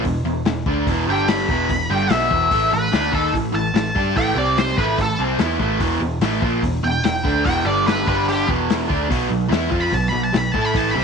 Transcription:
0.03 E1 E2 B2, kick, open hi-hat
0.24 E1 E2 B2
0.45 E1 E2 B2, snare, open hi-hat
0.66 D2 D3 A3 D4, kick
0.87 E1 E2 B2 E3, kick, open hi-hat
1.08 G1 G2 D3 G3 G5
1.28 B5, snare, open hi-hat
1.49 E1 E2 B2 E3, kick
1.69 E1 E2 B2, kick, open hi-hat
1.90 G1 G2 D3 G3 G5
2.10 B1 B2 F#3 B3 E5, snare, open hi-hat
2.31 E1 E2 B2 E3, kick
2.51 A1 A2 E3 A3, kick, open hi-hat
2.71 A1 A2 E3 B4
2.92 D2 D3 A3 D4, snare, open hi-hat
3.11 D#2 D#3 A#3 D#4 A4, kick
3.33 A1 A2 E3, kick, open hi-hat
3.53 A1 A2 E3 A5
3.74 A1 A2 E3 A5, snare, open hi-hat
3.95 G2 G3 D4 G4, kick
4.15 A1 A2 E3 A3 G5, kick, open hi-hat
4.35 C2 C3 G3 C4 D5
4.57 C5, snare, open hi-hat
4.78 A1 A2 E3 A3 B4, kick
4.98 A1 A2 E3 A4, kick, open hi-hat
5.19 C2 C3 G3 C4
5.38 E2 E3 B3 E4, snare, open hi-hat
5.59 A1 A2 E3 A3, kick
5.79 E1 E2 B2 E3, kick, open hi-hat
6.00 E1 E2 B2
6.20 A1 A2 E3 A3, snare, open hi-hat
6.41 A#1 A#2 F3 A#3, kick
6.63 E1 E2 B2, kick, open hi-hat
6.83 E1 E2 B2 G5
7.04 E1 E2 B2 G5, snare, open hi-hat
7.23 D2 D3 A3 D4, kick
7.44 E1 E2 B2 E3 G5, kick, open hi-hat
7.65 G1 G2 D3 G3 D5
7.86 B4, snare, open hi-hat
8.06 G1 G2 D3 G3 B4, kick, snare
8.28 G4, open hi-hat
8.48 E1 E2 B2 E3, kick
8.70 snare, open hi-hat
8.89 D2 D3 A3 D4, kick
9.09 B1 B2 F#3 B3, kick, open hi-hat
9.29 B1 B2 F#3
9.49 E2 E3 B3 E4, snare, open hi-hat
9.69 F2 F3 C4 F4, kick
9.80 B5
9.91 B1 B2 F#3 A5, kick, open hi-hat
10.08 B2 F#3 B5
10.14 B1
10.24 A5
10.33 B1 B2 F#3, snare, open hi-hat
10.37 B5
10.52 A2 A3 E4 A4 A5, kick
10.65 B5
10.73 A1 A2 E3 A3 A5, kick, open hi-hat
10.91 C3 G3 B5
10.96 C2 C4

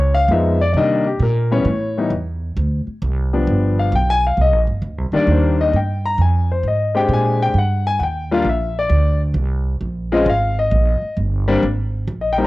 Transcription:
Already playing: C#2 C#5
0.14 F5
0.28 F2 F3 G#3 B3 D#4 E5
0.61 D5
0.73 C3 D#3 G3 A#3 D5
0.77 D4 D#5
1.06 G4
1.20 A#2 A#4
1.51 E3 G3 B3 C#4 C#5
1.65 A2
1.98 E3 G3 B3 D#4
2.10 E2
2.57 D2
2.87 muted upright bass stroke
3.02 C2
3.33 F3 G3 B3 D4
3.47 G1
3.79 F5
3.92 B1 G5
4.10 G#5
4.27 F5
4.37 C2
4.41 D#5
4.53 A#1
4.67 G1
4.82 D2
4.98 C2
5.12 A#1 D#3 G3 A#3 D4
5.16 D5
5.27 D#2
5.32 C5
5.61 D#5
5.73 G2 G5
6.05 A#5
6.18 F2 G#5
6.51 C5
6.63 G#2
6.68 D#5
6.94 G#3 C4 D4 G4 G5
7.09 A#2
7.13 G#5
7.42 G5
7.54 G2
7.58 F#5
7.87 G#5
7.99 D#2 F#5
8.03 G5
8.31 G3 A#3 D4 F4 F5
8.44 A#1
8.49 E5
8.79 D5
8.90 D2
9.34 C2
9.81 A#1
10.12 G#3 C4 C#4 F4 D#5
10.26 G#1 F5
10.59 D#5
10.71 A#1
11.02 muted upright bass stroke
11.17 G1
11.48 G3 A#3 C4 D4
11.63 G#1
12.08 A#1
12.21 D#5
12.33 G5
12.38 G3 A#3 C4 D#4

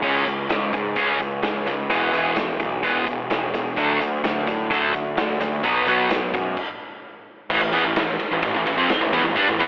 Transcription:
0.02 C#2 C#3 G#3 C#4, kick, crash
0.26 C#2 C#3 G#3, closed hi-hat
0.49 C#2 C#3 G#3, snare, closed hi-hat
0.73 G#2 C#3 G#3, kick, closed hi-hat
0.96 C#2 C#3 G#3 C#4, kick, closed hi-hat
1.19 C#2 C#3 G#3, kick, closed hi-hat
1.42 C#2 C#3 G#3, snare, closed hi-hat
1.67 C#2 C#3 G#3, closed hi-hat
1.90 E1 E2 B2 E3 G#3 B3, kick, closed hi-hat
2.12 E1 E2 B2 E3 G#3 B3, closed hi-hat
2.36 E1 E2 B2 E3 G#3, snare, closed hi-hat
2.60 B1 E2 B2 E3 G#3, kick, closed hi-hat
2.83 E1 E2 B2 E3 G#3 B3, kick, closed hi-hat
3.07 E1 E2 B2 E3 G#3, kick, closed hi-hat
3.30 E1 E2 B2 E3 G#3, snare, closed hi-hat
3.53 E1 E2 B2 E3 G#3, closed hi-hat
3.76 D2 D3 F#3 A3 D4, kick, closed hi-hat
4.00 D2 D3 F#3 A3, closed hi-hat
4.23 D2 D3 F#3 A3, snare, closed hi-hat
4.47 A2 D3 F#3 A3, kick, closed hi-hat
4.71 D2 D3 F#3 A3 D4, kick, closed hi-hat
4.94 D2 D3 F#3 A3, kick, closed hi-hat
5.17 D2 D3 F#3 A3, snare, closed hi-hat
5.40 D2 D3 F#3 A3, closed hi-hat
5.63 B1 B2 F#3 B3, kick, closed hi-hat
5.87 B1 B2 F#3 B3, closed hi-hat
6.10 B1 B2 F#3, snare, closed hi-hat
6.34 F#2 B2 F#3, kick, closed hi-hat
6.57 kick, crash
7.50 A1 A2 E3, kick, crash
7.62 A1 A2 E3
7.72 E2 E3 B3, ride
7.84 A1 A2 E3
7.96 A1 A2 E3, snare, ride
8.19 ride
8.31 A1 A2 E3
8.42 A1 A2 E3, kick, ride
8.54 A1 A2 E3
8.66 A1 A2 E3, ride
8.77 F2 F3 C4
8.89 muted picked electric bass stroke, muted distorted electric guitar stroke, snare, ride
9.01 A1 A2 E3
9.13 E2 E3 B3, ride
9.23 A1 A2 E3
9.36 G2 G3 D4, kick, ride
9.48 A1 A2 E3
9.58 E2 E3 B3, ride

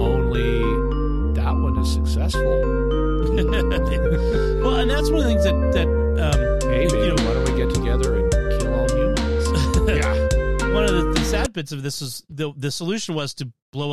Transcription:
Already playing: A#1
0.06 A#4
0.34 G1 G4 A#4
0.63 C4
0.92 D4
1.07 A4
1.20 D2
1.49 C4
1.77 D2
2.33 G1 G4 C5
2.63 C4 A#4
2.91 D#4
3.19 A#1 A4
3.48 C4 A#4
3.76 A#1 C5
4.06 A#4
4.33 G1 G4 A4
4.62 C4
4.90 D4
5.19 D2 D5
5.47 C4
5.62 C5
5.75 D2 A#4
6.33 G1 G4 D5, kick, closed hi-hat
6.61 C4 C5, closed hi-hat
6.89 D#4, closed hi-hat
7.18 A#1 A#4, snare, closed hi-hat
7.46 C4, snare, closed hi-hat
7.75 A#1 G4, kick, closed hi-hat
8.03 A#4, closed hi-hat
8.32 G1 G4 D5, kick, closed hi-hat
8.60 C4 C5, closed hi-hat
8.89 D4, closed hi-hat
9.17 D2 A#4, snare, closed hi-hat
9.45 C4, closed hi-hat
9.74 D2 A4, kick, closed hi-hat
10.02 C5, closed hi-hat
10.31 G1 G4 C5, kick, closed hi-hat
10.59 C4 A#4, snare, closed hi-hat
10.88 D#4, closed hi-hat
11.16 A#1 A#4, snare, closed hi-hat

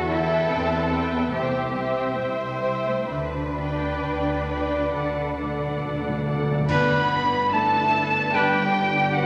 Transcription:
Already playing: E2 E3 E4 F#4 A4
0.10 B3 E4 B4 E5 G5
0.51 E2 C4 G4
0.90 B4 E5 G5
1.13 B3
1.31 C2 C3 A3 G4 C5 E5 G5
1.73 G3 C4 C5 E5 G5
2.15 C2 G3 E4 C5
2.61 G4 C5 E5 G5
2.87 A3
3.10 D2 D3 D4 B4
3.56 B3 B4 D5 G5
4.02 D2 G4
4.48 B4 D5 G5
4.91 D2 D3 A4 D5 F#5
5.09 D3
5.18 D3
5.25 D3
5.34 D3 A3 D5
5.38 A4 F#5
5.43 D3
5.50 D3
5.59 D3
5.67 D3
5.75 D3
5.81 D2 D3 F#4
5.92 D3
6.00 D3
6.08 D3
6.17 D3
6.25 D3 A4 D5 F#5
6.34 D3
6.42 D3
6.51 D3
6.59 D3
6.69 G1 G2 D3 B3 D4 B4 B5, concert bass drum, crash
7.52 A3 E4 A4 D5 A5
7.94 B4
8.33 D3 G3 D4 G4 B4 G5
9.14 F#4 B4 D5 F#5
9.18 F#3 F#5

